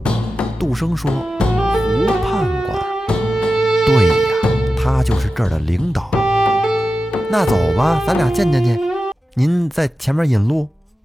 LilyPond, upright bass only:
\new Staff \with { instrumentName = "Upright bass" } { \clef bass \time 9/8 \tempo 4. = 59 a,,2 a,,2 r8 | a,,2 c,4. a,,8 a,,8 | a,,2 a,,2 r8 | }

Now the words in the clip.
杜生说：“胡判官，对呀。”他就是这儿的领导，那走吧，咱俩见见去。您在前面引路，